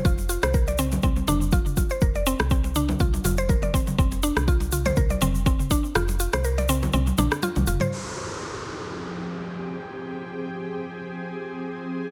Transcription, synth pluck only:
0.05 0.12 F4 loud
0.29 0.42 F4 medium
0.43 0.49 C5 loud
0.54 0.66 A#4 medium
0.68 0.78 D5 medium
0.79 0.86 C4 loud
1.03 1.15 C4 loud
1.28 1.40 D4 loud
1.53 1.60 F4 loud
1.77 1.90 F4 medium
1.91 1.97 C5 medium
2.02 2.14 A#4 medium
2.15 2.25 D5 medium
2.27 2.34 C4 loud
2.51 2.63 C4 loud
2.76 2.88 D4 loud
3.00 3.08 F4 loud
3.25 3.38 F4 medium
3.38 3.44 C5 loud
3.49 3.61 A#4 medium
3.63 3.73 D5 medium
3.74 3.81 C4 loud
3.98 4.11 C4 loud
4.23 4.35 D4 loud
4.48 4.55 F4 loud
4.72 4.85 F4 medium
4.86 4.92 C5 loud
4.97 5.09 A#4 medium
5.10 5.20 D5 medium
5.22 5.29 C4 loud
5.46 5.58 C4 loud
5.71 5.83 D4 loud
5.95 6.02 F4 loud
6.20 6.33 F4 medium
6.33 6.39 C5 loud
6.44 6.57 A#4 medium
6.58 6.68 D5 medium
6.69 6.76 C4 loud
6.93 7.06 C4 loud
7.18 7.30 D4 loud
7.43 7.50 F4 loud
7.67 7.80 F4 medium
7.81 7.87 C5 medium

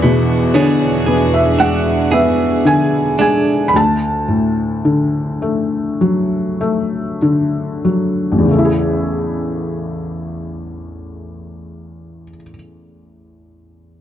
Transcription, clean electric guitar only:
0.00 0.53 B3 soft
0.00 0.55 G#4 medium
0.54 3.84 B3 soft
0.54 1.57 D4 medium
0.54 1.05 G#4 medium
1.06 2.10 G#4 medium
1.58 3.18 D4 medium
2.12 3.84 G#4 medium
3.19 3.84 D4 medium

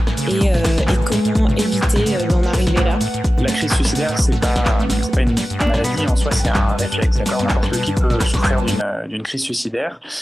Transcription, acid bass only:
0.07 0.16 A2 medium
0.17 0.28 C#3 loud
0.31 0.42 A2 medium
0.41 0.48 A3 medium
0.54 0.60 A3 loud
0.64 0.72 A3 medium
0.78 0.81 D3 medium
0.88 1.03 A2 medium
1.01 1.05 A3 medium
1.12 1.19 A2 loud
1.25 1.34 A2 medium
1.35 1.40 A2 medium
1.49 1.54 C#3 medium
1.59 1.66 A3 medium
1.72 1.81 A2 medium
1.96 2.04 A2 medium
2.06 2.17 C#3 loud
2.20 2.31 A2 medium
2.30 2.37 A3 medium
2.43 2.49 A3 loud
2.53 2.61 A3 medium
2.67 2.70 D3 medium
2.77 2.92 A2 medium
2.90 2.94 A3 medium
3.01 3.08 A2 loud
3.14 3.23 A2 medium
3.24 3.29 A2 medium
3.38 3.43 C#3 medium
3.48 3.55 A3 medium
3.61 3.70 A2 medium
3.72 3.79 A2 medium
3.85 3.93 A2 medium
3.95 4.06 C#3 loud
4.09 4.20 A2 medium
4.19 4.26 A3 medium
4.32 4.38 A3 loud
4.42 4.53 A3 loud
4.56 4.68 B2 medium
4.66 4.73 A2 loud
4.79 4.85 A3 medium
4.90 5.05 A1 loud
5.03 5.06 A2 medium
5.13 5.18 G2 medium
5.27 5.32 B2 medium
5.37 5.44 G3 medium
5.50 5.59 G2 medium
5.74 5.82 G2 medium
5.84 5.95 B2 loud
5.98 6.09 G2 medium
6.08 6.15 G3 medium
6.21 6.27 G3 loud
6.31 6.39 G3 medium
6.45 6.48 C#3 medium
6.55 6.70 G2 medium
6.68 6.72 G3 medium
6.79 6.86 G2 loud
6.92 7.01 G2 medium
7.16 7.21 B2 medium
7.26 7.33 G3 medium
7.39 7.48 G2 medium
7.63 7.71 G2 medium
7.73 7.84 B2 loud
7.87 7.98 G2 medium
7.97 8.04 G3 medium
8.10 8.16 G3 loud
8.20 8.28 G3 medium
8.34 8.37 C#3 medium
8.44 8.59 G2 medium
8.57 8.61 G3 medium
8.68 8.75 G2 loud

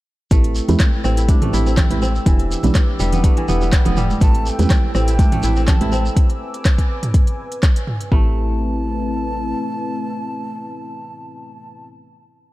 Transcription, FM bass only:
0.31 0.60 A1 loud
0.69 0.76 E2 loud
1.05 1.34 A1 medium
1.53 1.82 A1 medium
1.91 2.19 A1 medium
2.26 2.56 E1 loud
2.64 2.71 B1 loud
3.00 3.29 E1 medium
3.48 3.78 E1 medium
3.86 4.14 E1 medium
4.21 4.51 A1 loud
4.59 4.66 E2 loud
4.95 5.24 A1 medium
5.43 5.73 A1 medium
5.81 6.10 A1 medium
8.12 9.54 A1 loud

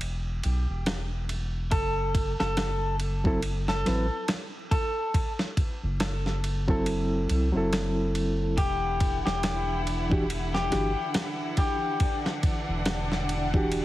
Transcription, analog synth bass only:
0.00 0.41 E1 medium
0.45 0.66 B1 medium
0.70 1.69 E1 medium
1.72 2.35 F#1 medium
2.41 3.83 F#1 medium
3.88 4.09 A1 medium
5.83 7.26 F#1 medium
7.30 7.52 C2 medium
7.55 8.60 F#1 medium
8.58 9.21 E1 medium
9.26 10.69 E1 medium
10.73 10.95 G1 medium
12.69 13.84 E1 medium

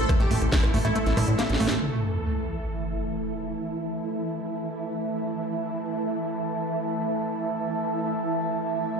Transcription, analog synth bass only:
0.20 0.28 A1 medium
0.31 0.38 A1 loud
0.42 0.49 A1 loud
0.63 0.71 A1 medium
0.74 0.82 A1 loud
0.85 0.92 A1 medium
1.06 1.14 A1 medium
1.17 1.25 A2 loud
1.28 1.35 A2 medium
1.49 1.57 A1 medium
1.60 1.68 A1 loud
1.71 1.79 A1 medium

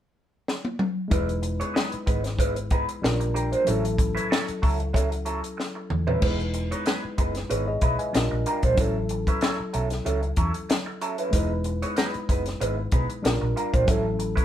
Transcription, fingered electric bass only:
1.12 1.62 E1 loud
1.94 muted fingered electric bass stroke soft
2.08 2.85 G#1 medium
3.04 3.54 A#1 medium
3.68 4.18 A1 loud
4.49 muted fingered electric bass stroke soft
4.64 5.40 C#2 medium
5.91 6.16 E2 medium
6.23 6.72 E1 loud
7.04 muted fingered electric bass stroke soft
7.19 7.43 F#1 medium
7.51 7.75 G#1 medium
7.82 7.96 B1 medium
8.15 8.28 A#1 medium
8.32 8.43 A#1 medium
8.64 8.75 A#1 medium
8.78 9.28 A1 loud
9.60 muted fingered electric bass stroke soft
9.75 9.99 B1 medium
10.06 10.31 C#2 medium
10.38 10.51 E2 medium
11.33 11.83 E1 loud
12.15 muted fingered electric bass stroke soft
12.29 12.54 F#1 medium
12.61 12.86 G#1 medium
12.93 13.06 B1 medium
13.25 13.38 A#1 medium
13.42 13.53 A#1 medium
13.74 13.85 A#1 medium
13.88 14.38 A1 medium

